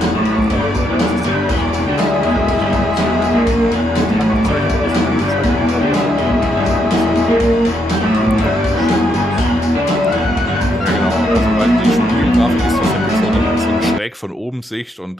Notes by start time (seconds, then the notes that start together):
Already playing: E1 E2 E3 F#4 E5 G#5
0.01 snare, ride, tambourine
0.14 A1 A2 A3
0.24 B4, ride, tambourine
0.33 C#5
0.38 D5, kick
0.50 G1 G2 G3, kick, ride
0.75 kick, ride, tambourine
0.87 E1 E2 E3
0.99 snare, ride, tambourine
1.24 G1 G2 G3, ride, tambourine
1.35 B4
1.49 E1 E2 E3, kick, ride, tambourine
1.60 D5
1.73 ride, tambourine
1.85 D2 D3 D4 G4
1.97 G#3 E4, snare, ride, tambourine
2.23 E1 E2 E3, ride, tambourine
2.35 E1 E2, kick
2.48 kick, ride
2.59 G1 G2 G3
2.73 kick, ride, tambourine
2.85 E2
2.96 E1 E2 E3, snare, ride, tambourine
3.22 ride, tambourine
3.32 A#1 A#2 A#3
3.47 kick, ride, tambourine
3.69 E1 E2 E3, ride, tambourine
3.95 snare, ride, tambourine
4.07 A1 A2 A3
4.20 B4, ride, tambourine
4.30 C#5, kick
4.35 D5
4.45 G1 G2 G3, kick, ride, tambourine
4.69 kick, ride, tambourine
4.82 E1 E2 E3
4.94 snare, ride, tambourine
5.19 G1 G2 G3, ride, tambourine
5.32 B4
5.43 E1 E2 E3, kick, ride, tambourine
5.57 D5
5.68 ride, tambourine
5.81 D2 D3 D4 G4
5.92 G#3 E4, snare, ride, tambourine
6.17 E1 E2 E3, ride, tambourine
6.30 E1 E2, kick
6.42 kick, ride
6.54 G1 G2 G3
6.66 kick, ride, tambourine
6.79 E1 E2
6.91 E1 E2 E3, snare, ride, tambourine
7.15 ride, tambourine
7.28 A#1 A#2 A#3
7.40 kick, ride, tambourine
7.65 E1 E2 E3, ride, tambourine
7.89 G5, snare, ride, tambourine
8.01 A1 A2 A3
8.06 E5
8.14 ride, tambourine
8.24 D5, kick
8.38 G1 G2 G3 E5, kick, ride
8.57 D5
8.64 kick, ride, tambourine
8.74 E1 E2 E3 B4, snare
8.88 G#4, snare, ride, tambourine
9.13 G1 G2 G3, ride, tambourine
9.37 E1 E2 E3, kick, ride, tambourine
9.62 ride, tambourine
9.75 D2 D3 D4
9.87 E5, snare, ride, tambourine
10.07 F5
10.11 E1 E2 E3 F#5, ride, tambourine
10.24 E1 E2, kick
10.37 kick, ride
10.47 G1 G2 G3
10.61 kick, ride, tambourine
10.73 E1 E2
10.80 F5
10.86 E1 E2 E3 F#5, snare, ride, tambourine
11.00 snare
11.10 E5, ride, tambourine
11.22 A#1 A#2 A#3
11.30 D#5
11.34 A1 A2 A3 E5, kick, ride, tambourine
11.59 B1 B2 B3, ride, tambourine
11.84 A#1 A#2 A#3, snare, ride, tambourine
11.97 A1 A2 A3
12.09 E1 E2 E3, ride, tambourine
12.21 B1 B2 B3, kick
12.34 kick, ride, tambourine
12.46 E1 E2 E3
12.59 F#5, kick, ride, tambourine
12.72 C#5
12.83 G1 G2 G3 E5, snare, ride, tambourine
12.95 F#5
13.07 A1 A2 A3 E5, snare, tambourine
13.21 snare
13.33 E1 E3 G#3 B3 D#4 E4 G#4 B4 E5, kick, ride, tambourine
13.46 tambourine
13.56 E1 G#3 B3 E4, ride, tambourine
13.71 tambourine
13.81 E1 E3 G#3 B3 E4, snare, ride, tambourine